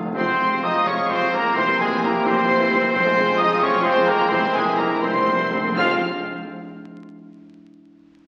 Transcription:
0.05 timpani F2
0.15 double bass section F1, tuba F1, cello section F2, viola section C3 F4, trombone section F3 G#3, cor anglais C4, french horn section C4 F4, violin section C5 C6, trumpet section C5, flute C6
0.28 cello section F2, viola section F3
0.39 double bass section F1, tuba F1, cello section F2, viola section G#3
0.51 cello section F2, viola section C3
0.62 double bass section F1, tuba F1, cello section F2, viola section F3, cor anglais D#4, violin section D#5 D#6, trumpet section D#5, flute D#6
0.74 cello section F2, viola section G#3
0.86 tuba F1, double bass section F1, cello section F2, viola section C3, cor anglais C#4, violin section C#5 C#6, trumpet section C#5, flute C#6
0.98 cello section F2, viola section F3
1.09 double bass section F1, tuba F1, cello section F2, viola section G#3, cor anglais C4, trumpet section C5, violin section C5 C6, flute C6
1.21 cello section F2, viola section C3
1.32 tuba F1, double bass section F1, cello section F2, viola section F3, cor anglais A#3, violin section A#4 A#5, trumpet section A#4, flute A#5
1.44 cello section F2, viola section G#3
1.55 double bass section F1, tuba F1, cello section F2, viola section E3 E4, trombone section E3 A#3, cor anglais C4, french horn section G4, violin section C5 C6, trumpet section C5, flute C6
1.67 cello section F2, viola section G3
1.79 tuba F1, double bass section F1, cello section F2, cor anglais G#3, viola section A#3, trumpet section G#4, violin section G#4 G#5, flute G#5
1.90 cello section F2, viola section E3
2.02 double bass section F1, tuba F1, cello section F2, viola section G3, cor anglais A#3, violin section A#4 A#5, trumpet section A#4, flute A#5
2.13 cello section F2, viola section A#3
2.24 tuba F1, double bass section F1, cello section F2, viola section E3, cor anglais C4, violin section C5 C6, trumpet section C5, flute C6
2.36 cello section F2, viola section G3
2.47 tuba F1, double bass section F1, cello section F2, viola section A#3
2.59 cello section F2, viola section E3
2.70 double bass section F1, tuba F1, cello section F2, viola section G3
2.82 cello section F2, viola section A#3
2.93 double bass section F1, tuba F1, timpani F2, cello section F2, viola section C3 F4, trombone section F3 G#3, cor anglais C4, french horn section C4 G#4, violin section C5 C6, trumpet section C5, flute C6
3.05 cello section F2, viola section F3
3.16 tuba F1, double bass section F1, cello section F2, viola section G#3
3.28 cello section F2, viola section C3
3.37 double bass section F1, tuba F1, cello section F2, viola section F3, cor anglais D#4, violin section D#5 D#6, flute D#6
3.41 trumpet section D#5
3.50 cello section F2, viola section G#3
3.61 tuba F1, double bass section F1, cello section F2, viola section C3, cor anglais C#4, trumpet section C#5, violin section C#5 C#6, flute C#6
3.74 cello section F2, viola section F3
3.82 tuba F1, double bass section F1, cello section F2, viola section G#3, cor anglais C4, violin section C5, flute C6
3.86 trumpet section C5, violin section C6
3.96 cello section F2, viola section C3
4.06 tuba F1, double bass section F1, cello section F2, viola section F3, cor anglais A#3, violin section A#4 A#5, trumpet section A#4, flute A#5
4.19 cello section F2, viola section G#3
4.28 tuba F1, double bass section F1, cello section F2, viola section E3 E4, cor anglais C4, trumpet section C5, flute C6
4.32 trombone section E3, french horn section A#4, violin section C5 C6
4.40 timpani F2, cello section F2
4.44 viola section G3
4.48 timpani F2
4.54 tuba F1, double bass section F1, cello section F2, timpani F2, cor anglais G#3, viola section A#3, violin section G#4 G#5, trumpet section G#4, flute G#5
4.65 timpani F2, cello section F2, viola section E3
4.72 timpani F2
4.78 double bass section F1, tuba F1, cello section F2, timpani F2, viola section G3, cor anglais A#3, trumpet section A#4, violin section A#4 A#5, flute A#5
4.89 timpani F2, cello section F2, viola section A#3
4.98 timpani F2
5.02 tuba F1, double bass section F1, cello section F2, viola section E3, trombone section G3, cor anglais C4, violin section C5 C6, trumpet section C5, flute C6
5.06 timpani F2
5.14 timpani F2, cello section F2, viola section G3
5.24 double bass section F1, tuba F1, timpani F2, viola section A#3
5.28 cello section F2
5.32 timpani F2
5.39 cello section F2, timpani F2, viola section E3
5.49 tuba F1, double bass section F1, timpani F2, cello section F2, viola section G3
5.59 timpani F2
5.64 cello section F2, timpani F2, viola section A#3
5.75 double bass section F1, tuba F1, cello section F2, timpani F2, trombone section F3 G#3, viola section G#3 F4, french horn section C4 C5, cor anglais F4, flute F5, violin section F5 F6, trumpet section F5

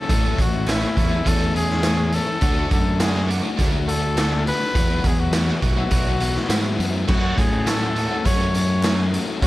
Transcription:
Already playing: overdriven electric guitar A3 C#4, analog synth pad A3 C#5 C#6, trumpet A4
0.07 fingered electric bass A1, overdriven electric guitar A2 E3 A3 C#4, analog synth pad E5, kick, closed hi-hat
0.12 overdriven electric guitar E4
0.24 overdriven electric guitar E3 A3 C#4 E4
0.38 fingered electric bass A1, trumpet F#4, kick, closed hi-hat
0.66 overdriven electric guitar A2 E3 A3 C#4 E4, snare, clap, closed hi-hat, tambourine
0.71 trumpet E4
0.81 overdriven electric guitar A3 C#4 E4, snare
0.97 fingered electric bass E2, overdriven electric guitar E3 A3 C#4, muted overdriven electric guitar stroke, kick, closed hi-hat
1.10 overdriven electric guitar A3 C#4 E4
1.25 fingered electric bass E2, overdriven electric guitar E3 A3 C#4, trumpet A4, kick, closed hi-hat
1.40 overdriven electric guitar A3 C#4 E4
1.54 overdriven electric guitar E3 A3 C#4 E4, trumpet G#4, muted overdriven electric guitar stroke, closed hi-hat
1.70 snare
1.83 overdriven electric guitar A2 E3 A3 C#4 E4, snare, clap, closed hi-hat, tambourine
1.99 overdriven electric guitar A3 C#4 E4, muted overdriven electric guitar stroke
2.12 overdriven electric guitar E3 A3 C#4 E4, trumpet A4, closed hi-hat
2.26 overdriven electric guitar A3 C#4 E4
2.41 fingered electric bass D2, overdriven electric guitar D3 A3 D4 F#4, analog synth pad D5 F#5, kick, closed hi-hat
2.55 overdriven electric guitar A3 D4 F#4
2.71 fingered electric bass F#2, trumpet A4, kick, closed hi-hat
2.99 overdriven electric guitar D3 A3 D4 F#4, trumpet G#4, snare, clap, closed hi-hat, tambourine
3.14 overdriven electric guitar A3 D4 F#4, snare
3.28 overdriven electric guitar A3 D4 F#4, muted overdriven electric guitar stroke, closed hi-hat
3.43 overdriven electric guitar A3 D4 F#4
3.57 fingered electric bass D2, overdriven electric guitar A3 D4 F#4, kick, closed hi-hat
3.71 overdriven electric guitar A3 D4 F#4
3.87 overdriven electric guitar D3 A3 D4 F#4, trumpet A4, muted overdriven electric guitar stroke, closed hi-hat
4.16 overdriven electric guitar D3 A3 D4 F#4, snare, clap, closed hi-hat, tambourine
4.32 overdriven electric guitar A3 D4 F#4, muted overdriven electric guitar stroke
4.46 overdriven electric guitar D3 A3 D4 F#4, trumpet B4, closed hi-hat
4.60 overdriven electric guitar A3 D4 F#4
4.73 fingered electric bass E2, overdriven electric guitar E3 F#3 B3 E4 F#4, analog synth pad B4 E5 E6, kick, closed hi-hat
4.89 overdriven electric guitar E3 F#3 B3 E4 F#4
5.04 fingered electric bass E2, trumpet G#4, kick, closed hi-hat
5.20 trumpet F#4
5.31 overdriven electric guitar E3 F#3 B3 E4 F#4, snare, clap, closed hi-hat, tambourine
5.47 overdriven electric guitar F#3 B3 F#4, snare
5.61 fingered electric bass B1, overdriven electric guitar E3 B3 E4 F#4, trumpet F#4, muted overdriven electric guitar stroke, kick, closed hi-hat
5.76 overdriven electric guitar F#3 B3 F#4
5.91 fingered electric bass B1, overdriven electric guitar E3 B3 E4 F#4, kick, closed hi-hat
6.06 overdriven electric guitar F#3 B3 F#4
6.19 overdriven electric guitar E3 F#3 B3 F#4, muted overdriven electric guitar stroke, clap, closed hi-hat
6.35 snare
6.48 fingered electric bass G#2, overdriven electric guitar E3 F#3 B3 E4 F#4, snare, clap, closed hi-hat, tambourine
6.63 overdriven electric guitar F#3 B3 F#4, muted overdriven electric guitar stroke
6.77 fingered electric bass F#2, overdriven electric guitar E3 F#3 B3 F#4, closed hi-hat
6.91 overdriven electric guitar F#3 B3 F#4
7.04 overdriven electric guitar F#3 A3 C#4 F#4
7.08 fingered electric bass F#2, trumpet F#4, analog synth pad C#5 F#5 C#6, kick, crash
7.13 analog synth pad A3
7.20 overdriven electric guitar A3 C#4 F#4
7.38 fingered electric bass A2, trumpet G#4, kick, closed hi-hat
7.66 overdriven electric guitar F#3 A3 C#4 F#4, trumpet A4, snare, clap, closed hi-hat, tambourine
7.80 overdriven electric guitar A3 C#4 F#4
7.94 overdriven electric guitar A3 C#4 F#4, muted overdriven electric guitar stroke, closed hi-hat
8.11 overdriven electric guitar A3 C#4 F#4
8.25 fingered electric bass F#2, overdriven electric guitar A3 C#4 F#4, trumpet C#5, kick, closed hi-hat
8.41 overdriven electric guitar A3 C#4 F#4
8.54 overdriven electric guitar F#3 A3 C#4 F#4, trumpet C#5, muted overdriven electric guitar stroke, closed hi-hat
8.83 overdriven electric guitar F#3 A3 C#4 F#4, snare, clap, closed hi-hat, tambourine
8.99 overdriven electric guitar A3 C#4 F#4, muted overdriven electric guitar stroke
9.13 overdriven electric guitar F#3 A3 C#4 F#4, closed hi-hat
9.28 overdriven electric guitar A3 C#4 F#4
9.40 fingered electric bass A1, overdriven electric guitar A2 E3 A3 C#4 E4, trumpet F#4, kick, closed hi-hat

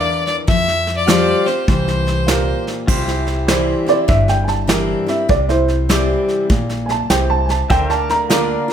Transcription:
Already playing: upright bass E2, steel-string acoustic guitar E3, pedal steel guitar D4 A#4 D5, grand piano A#4 D5 F5, fiddle D5
0.26 fiddle D5, snare
0.47 upright bass F2, steel-string acoustic guitar F3, fiddle E5, kick, snare
0.68 snare
0.87 snare
0.96 fiddle D5
1.06 steel-string acoustic guitar F3 G3 C4 G4, grand piano F4 G4 C5, pedal steel guitar G4 C5 F5, snare, hi-hat pedal
1.46 steel-string acoustic guitar C4 G4, fiddle C5, snare
1.68 upright bass C2, steel-string acoustic guitar E3, fiddle C5, kick, snare
1.88 snare
2.07 snare
2.27 steel-string acoustic guitar A#2, grand piano F4 G4 A#4, snare, hi-hat pedal
2.67 snare
2.87 upright bass C2, steel-string acoustic guitar C3, pedal steel guitar F4 G4 C5, kick, snare, crash
3.07 pedal steel guitar E4, snare
3.27 snare
3.47 steel-string acoustic guitar E3 G3 C4 E4, grand piano E4 G4 C5, snare, hi-hat pedal
3.86 steel-string acoustic guitar C4 E4, upright piano D5, snare
4.08 upright bass G1, steel-string acoustic guitar G2, upright piano E5, kick, snare
4.28 upright piano G5, snare
4.44 upright piano G#5, snare
4.48 upright piano A5
4.67 steel-string acoustic guitar E3 G3 C4 E4, grand piano E4 G4 A#4, snare, hi-hat pedal
5.07 steel-string acoustic guitar C4 E4, upright piano E5, snare
5.29 upright bass C2, steel-string acoustic guitar C3, upright piano D5, kick, snare
5.49 upright piano E4 C5, snare
5.68 snare
5.89 steel-string acoustic guitar E3 G3 C4 E4, grand piano E4 G4 D5, snare, hi-hat pedal
6.28 snare
6.50 upright bass A#1, steel-string acoustic guitar A#2, kick, snare
6.69 snare
6.86 upright piano G#5, snare
6.91 upright piano A5
7.09 upright bass C2, steel-string acoustic guitar C3, grand piano E4 G4 C5, upright piano G5, snare, hi-hat pedal
7.30 upright piano A5
7.46 upright piano G#5, snare
7.50 upright piano A5
7.70 upright bass D2, steel-string acoustic guitar D3, pedal steel guitar A#4 C5 E5, upright piano G5, kick, snare
7.90 pedal steel guitar F5, upright piano A5, snare
7.97 pedal steel guitar D5
8.09 upright piano A#5, snare
8.29 steel-string acoustic guitar D3 A#3 D4 F4, grand piano F4 A#4 D5, snare, hi-hat pedal
8.68 steel-string acoustic guitar F4

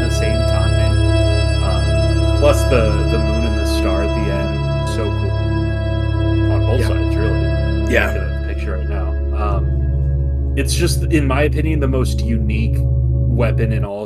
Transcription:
Already playing: synth drone C#2 G#2, singing bowl B2, ambient pad E4 E5
1.76 singing bowl E4
7.56 synth drone C#2
9.52 singing bowl B2

